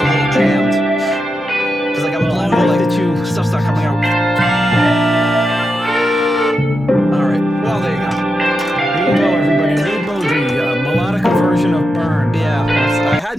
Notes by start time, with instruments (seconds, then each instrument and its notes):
Already playing: grand piano E3 G3 C4 D4 C5, horn section E3 D4 G4
0.03 fingered electric bass C#2, lead electric guitar F5
0.35 fingered electric bass C2, grand piano G3 C4
0.40 grand piano D4 E4, lead electric guitar E5
0.45 grand piano D5
1.12 lead electric guitar C5
1.49 lead electric guitar B4
2.21 fingered electric bass B1
2.52 grand piano F3 A#3
2.57 fingered electric bass A#1, grand piano D4 A4
2.62 grand piano C5
3.31 fingered electric bass A1
3.65 horn section D4 F4 A5
4.04 lead electric guitar C5
4.39 fingered electric bass B1, lead electric guitar F5
4.71 grand piano A#2 F3
4.76 fingered electric bass A#1, grand piano D4 A5, lead electric guitar E5
4.81 grand piano D5
5.50 lead electric guitar C5
5.86 lead electric guitar A#4
6.39 lead electric guitar A4
6.58 fingered electric bass C#2
6.88 grand piano G3 C4, horn section D4
6.93 fingered electric bass C2, horn section E3 G4, grand piano E3 D4
6.98 grand piano C5
7.67 fingered electric bass B1
8.41 lead electric guitar C5
8.75 fingered electric bass C#2, lead electric guitar F5
9.07 grand piano G3 C4
9.12 fingered electric bass C2, grand piano D4 E4, lead electric guitar E5
9.16 grand piano D5
9.69 lead electric guitar D5
9.87 lead electric guitar C5
10.24 lead electric guitar B4
10.94 fingered electric bass B1
11.24 grand piano F3 A#3
11.30 fingered electric bass A#1, grand piano C4 A4
11.35 grand piano D4 C5
12.03 fingered electric bass A1
12.37 horn section D4 F4 A4
12.69 lead electric guitar B4
12.77 lead electric guitar C5
13.12 fingered electric bass B1, lead electric guitar F5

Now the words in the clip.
a little jammed. Because like I'm Well, I blowing like like that you- stuff's not coming out. All right. Well, there you go. There you go, everybody. Nate Beaudry, uh, melodica version of Burn. Yeah, I had